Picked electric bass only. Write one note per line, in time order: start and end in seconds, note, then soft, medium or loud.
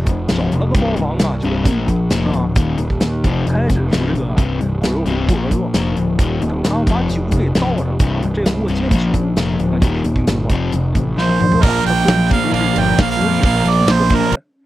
0.06 0.27 F1 medium
0.29 0.50 C1 medium
0.52 0.73 F1 medium
0.75 0.96 C1 medium
0.97 1.18 C1 medium
1.20 1.41 C2 medium
1.43 1.64 C1 medium
1.65 1.86 A#1 medium
1.88 2.09 A#1 medium
2.11 2.32 F1 medium
2.33 2.56 D1 medium
2.56 2.77 D#1 medium
2.78 2.99 D#1 medium
3.02 3.26 D#2 medium
3.24 3.45 F1 medium
3.46 3.68 F1 medium
3.70 3.91 F1 medium
3.93 4.13 C1 medium
4.15 4.36 A#1 medium
4.38 4.59 C1 medium
4.61 4.81 C1 medium
4.83 5.04 C2 medium
5.05 5.26 C1 medium
5.28 5.49 A#1 medium
5.51 5.72 A#1 medium
5.74 5.95 F1 medium
5.97 6.19 D1 medium
6.19 6.40 D#1 medium
6.42 6.63 D#1 medium
6.64 6.85 D#2 medium
6.87 7.08 F1 medium
7.09 7.30 F1 medium
7.31 7.53 F1 medium
7.55 7.76 C1 medium
7.77 7.99 F1 medium
8.00 8.21 C1 medium
8.23 8.44 C1 medium
8.46 8.67 C2 medium
8.68 8.89 C1 medium
8.91 9.12 A#1 medium
9.14 9.35 A#1 medium
9.36 9.57 F1 medium
9.59 9.82 D1 medium
9.82 10.03 D#1 medium
10.04 10.25 D#1 medium
10.27 10.48 G1 medium
10.50 10.71 F1 medium
10.72 10.93 F1 medium
10.95 11.16 A1 medium
11.18 11.39 A#1 medium
11.41 11.61 A#1 medium
11.63 11.80 A#1 medium
11.86 12.02 A#1 medium
12.08 12.41 A#1 medium
12.53 12.69 A#1 medium
12.76 12.92 G1 medium
12.99 13.15 A#1 loud
13.20 13.37 F2 medium
13.44 13.60 A#1 medium
13.65 13.81 A#1 medium
13.87 14.20 A#1 medium
14.32 14.36 A#1 medium